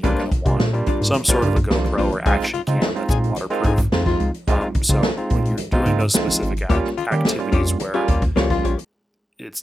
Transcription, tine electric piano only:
0.03 0.22 G3 loud
0.03 0.23 A#3 loud
0.03 0.23 D4 loud
0.03 0.23 F4 loud
0.32 0.38 D4 soft
0.32 0.39 F4 soft
0.45 0.64 G3 medium
0.45 0.64 A#3 medium
0.45 0.64 D4 medium
0.45 0.65 F4 medium
0.73 1.10 G3 loud
0.73 1.11 A#3 medium
0.73 1.11 D4 medium
0.73 1.11 F4 medium
1.28 1.57 G3 loud
1.28 1.57 A#3 loud
1.28 1.57 D4 medium
1.28 1.57 F4 loud
1.70 2.07 G3 medium
1.70 2.08 A#3 medium
1.70 2.08 D4 medium
1.70 2.08 F4 medium
2.26 2.44 G#3 loud
2.26 2.44 C4 loud
2.26 2.45 D#4 loud
2.26 2.45 F4 loud
2.67 2.86 G#3 loud
2.67 2.86 C4 medium
2.67 2.86 D#4 medium
2.67 2.87 F4 loud
2.95 3.32 G#3 medium
2.95 3.32 C4 medium
2.95 3.33 D#4 medium
2.95 3.33 F4 loud
3.50 3.78 G#3 loud
3.50 3.79 C4 loud
3.50 3.79 D#4 loud
3.50 3.79 F4 loud
3.92 4.29 G#3 loud
3.92 4.30 C4 medium
3.92 4.30 D#4 medium
3.92 4.30 F4 loud
4.48 4.66 G#3 loud
4.48 4.66 C4 medium
4.48 4.67 D#4 loud
4.48 4.67 F4 loud
4.77 4.83 F4 soft
4.89 5.08 G#3 medium
4.89 5.08 C4 medium
4.89 5.08 D#4 medium
4.89 5.08 F4 loud
5.17 5.54 G#3 loud
5.17 5.54 C4 medium
5.17 5.55 D#4 medium
5.17 5.55 F4 medium
5.72 6.00 G#3 loud
5.72 6.00 C4 loud
5.72 6.01 D#4 loud
5.72 6.01 F4 loud
6.14 6.51 G#3 medium
6.14 6.51 C4 medium
6.14 6.51 D#4 medium
6.14 6.52 F4 medium
6.69 6.88 G3 loud
6.69 6.88 A#3 loud
6.69 6.88 C#4 loud
6.69 6.89 F4 loud
6.97 7.04 C#4 soft
6.97 7.04 F4 soft
7.11 7.30 G3 medium
7.11 7.30 A#3 medium
7.11 7.30 C#4 medium
7.11 7.30 G4 loud
7.39 7.76 G3 medium
7.39 7.76 A#3 medium
7.39 7.76 C#4 medium
7.39 7.77 F4 loud
7.94 8.22 G3 loud
7.94 8.22 A#3 loud
7.94 8.23 C#4 loud
7.94 8.23 F4 loud
8.36 8.73 G3 medium
8.36 8.73 A#3 medium
8.36 8.74 C#4 medium
8.36 8.74 F4 loud

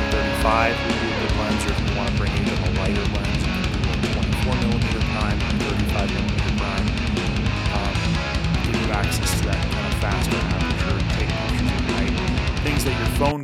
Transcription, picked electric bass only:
0.12 0.24 C#1 medium
0.32 0.44 C#1 medium
0.52 0.64 C#1 medium
0.71 0.83 C#1 medium
0.90 1.03 C#1 loud
1.10 1.22 C#1 medium
1.29 1.42 C#1 medium
1.49 1.61 C#1 medium
1.69 1.78 C#1 medium
1.79 1.87 C#1 medium
1.88 2.06 F#1 medium
2.08 2.17 C#1 medium
2.18 2.27 C#1 medium
2.27 2.36 D#1 medium
2.37 2.46 C#1 medium
2.46 2.56 F#1 medium
2.56 2.66 C#1 medium
2.67 2.75 C#1 medium
2.76 2.85 A1 loud
2.86 2.95 C#1 medium
2.96 3.05 B1 loud
3.05 3.15 C#1 medium
3.15 3.24 C#1 medium
3.25 3.34 C#1 medium
3.35 3.44 C#1 medium
3.44 3.63 F#1 loud
3.64 3.73 C#1 medium
3.74 3.83 C#1 medium
3.83 3.93 D#1 medium
3.94 4.02 C#1 medium
4.03 4.12 F#1 loud
4.14 4.22 C#1 medium
4.23 4.32 C#1 medium
4.32 4.42 A1 loud
4.42 4.52 C#1 medium
4.53 4.61 B1 loud
4.62 4.71 C#1 medium
4.72 4.81 C#1 medium
4.81 4.91 C#1 medium
4.91 5.01 C#1 medium
5.01 5.20 F#1 loud
5.21 5.30 C#1 medium
5.31 5.40 C#1 medium
5.41 5.50 D#1 medium
5.51 5.58 C#1 medium
5.59 5.69 F#1 loud
5.70 5.79 C#1 medium
5.80 5.89 C#1 medium
5.89 5.99 A1 loud
5.99 6.08 C#1 medium
6.09 6.18 B1 loud
6.19 6.28 C#1 medium
6.28 6.38 C#1 medium
6.38 6.47 C#1 medium
6.48 6.58 C#1 medium
6.58 6.77 F#1 loud
6.78 6.87 C#1 medium
6.88 6.97 C#1 medium
6.98 7.07 D#1 medium
7.08 7.16 C#1 medium
7.17 7.26 F#1 loud
7.27 7.36 C#1 medium
7.36 7.46 C#1 medium
7.46 7.64 G#1 loud
7.65 7.75 A1 medium
7.76 7.85 B1 medium
7.85 7.95 C#1 medium
7.95 8.04 A1 medium
8.05 8.14 A1 medium
8.15 8.33 C#2 medium
8.35 8.44 A1 medium
8.45 8.54 A1 medium
8.54 8.63 B1 medium
8.64 8.73 A1 medium
8.74 8.83 C#2 medium
8.84 8.93 A1 medium
8.94 9.03 A1 medium
9.04 9.13 E2 loud
9.14 9.22 A1 medium
9.23 9.32 F#2 loud
9.33 9.42 A1 medium
9.43 9.52 A1 medium
9.53 9.62 A1 medium
9.63 9.72 A1 medium
9.73 9.91 C#2 medium
9.92 10.01 A1 medium
10.02 10.11 A1 medium
10.12 10.21 B1 loud
10.21 10.30 A1 medium
10.32 10.40 C#2 loud
10.41 10.50 A1 medium
10.51 10.60 A1 medium
10.61 10.70 E2 loud
10.71 10.80 A1 medium
10.80 10.89 F#2 loud
10.90 10.99 A1 medium
11.00 11.09 A1 medium
11.11 11.19 E1 medium
11.20 11.29 E1 medium
11.29 11.47 A1 loud
11.49 11.58 E1 medium
11.59 11.68 E1 medium
11.68 11.77 F#1 medium
11.79 11.87 E1 medium
11.88 11.97 A1 loud
11.98 12.07 E1 medium
12.08 12.17 E1 medium
12.18 12.27 B1 loud
12.28 12.36 E1 medium
12.37 12.46 C#2 loud
12.47 12.56 E1 medium
12.57 12.66 E1 medium
12.67 12.76 E1 medium
12.76 12.85 E1 medium
12.86 13.04 A1 loud
13.06 13.15 E1 medium
13.16 13.25 E1 medium
13.25 13.32 F#1 medium

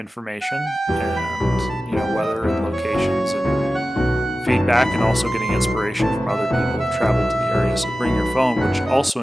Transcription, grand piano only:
0.88 1.11 E2 medium
0.88 1.11 E3 medium
0.88 1.10 G3 soft
0.88 1.11 B3 medium
0.88 1.11 G4 medium
1.40 1.62 B1 medium
1.40 1.62 B2 medium
1.40 1.62 E3 medium
1.40 1.62 G3 soft
1.40 1.62 B3 medium
1.40 1.62 G4 medium
1.92 2.14 E2 medium
1.92 2.14 E3 medium
1.92 2.13 G3 medium
1.92 2.14 C4 medium
1.92 2.14 G4 medium
2.43 2.65 E2 medium
2.43 2.65 E3 medium
2.43 2.65 G3 medium
2.43 2.65 C4 medium
2.43 2.65 G4 medium
2.94 3.16 F#2 medium
2.94 3.16 E3 medium
2.94 3.16 F#3 medium
2.94 3.16 A#3 medium
2.94 3.16 C#4 medium
2.94 3.16 F#4 medium
3.44 3.66 C#2 medium
3.44 3.66 C#3 medium
3.44 3.66 E3 medium
3.44 3.67 A#3 soft
3.44 3.66 C#4 medium
3.44 3.66 F#4 medium
3.96 4.17 B1 medium
3.96 4.17 B2 medium
3.96 4.17 D#3 medium
3.96 4.17 A3 medium
3.96 4.17 B3 medium
3.96 4.17 F#4 medium
4.46 4.68 F#1 medium
4.46 4.68 F#2 medium
4.46 4.68 D#3 medium
4.46 4.68 A3 medium
4.46 4.68 B3 medium
4.46 4.68 F#4 medium
4.79 4.85 G#1 soft
4.86 4.92 A1 soft
4.92 4.98 A#1 medium
4.98 5.19 B1 medium
4.98 5.19 B2 medium
4.98 5.19 E3 medium
4.98 5.19 G3 medium
4.98 5.19 B3 medium
4.98 5.20 F#4 medium
5.49 5.70 B1 medium
5.49 5.70 B2 medium
5.49 5.70 E3 medium
5.49 5.70 G3 medium
5.49 5.70 B3 soft
5.49 5.70 F#4 medium
5.99 6.21 A1 medium
5.99 6.21 A2 medium
5.99 6.21 C3 medium
5.99 6.21 A3 medium
5.99 6.21 B3 medium
5.99 6.21 E4 medium
6.50 6.72 E1 medium
6.50 6.72 E2 medium
6.50 6.72 C3 medium
6.50 6.72 A3 medium
6.50 6.72 B3 medium
6.50 6.72 E4 medium
7.02 7.23 B1 medium
7.02 7.24 B2 medium
7.02 7.23 E3 medium
7.02 7.23 G3 medium
7.02 7.24 B3 medium
7.02 7.23 G4 medium
7.54 7.75 B1 medium
7.54 7.75 B2 medium
7.54 7.75 E3 medium
7.54 7.75 G3 soft
7.54 7.75 B3 medium
7.54 7.76 G4 medium
8.04 8.27 B1 medium
8.04 8.27 B2 medium
8.04 8.27 D#3 medium
8.04 8.27 A3 soft
8.04 8.27 B3 soft
8.04 8.27 F#4 medium
8.56 8.79 F#1 medium
8.56 8.79 F#2 medium
8.56 8.79 D#3 medium
8.56 8.79 A3 medium
8.56 8.79 B3 soft
8.56 8.79 F#4 medium

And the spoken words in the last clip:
information and you know weather and locations and feedback and also getting inspiration from other people who've traveled to the area so bring your phone which also